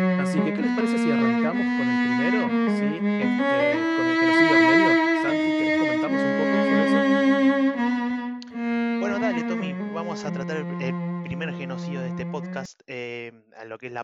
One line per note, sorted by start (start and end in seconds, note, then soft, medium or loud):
0.00 0.36 F#3 medium
0.37 0.56 G#3 medium
0.60 0.77 B3 medium
0.79 1.52 A#3 medium
1.52 2.44 B3 medium
2.50 2.66 A#3 medium
2.67 3.01 G#3 medium
3.02 3.19 G#3 medium
3.22 3.39 B3 medium
3.39 3.57 C#4 medium
3.59 3.76 D4 medium
3.75 5.26 E4 loud
5.28 6.10 D#4 medium
6.09 7.34 G#3 medium
6.09 7.74 C#4 medium
7.78 8.16 B3 medium
8.54 9.10 A#3 medium
9.16 9.36 B3 medium
9.37 9.58 A#3 medium
9.61 9.82 F#3 medium
9.80 10.27 G#3 medium
10.27 11.30 F3 medium
11.31 12.42 F3 soft
12.43 12.65 F#3 soft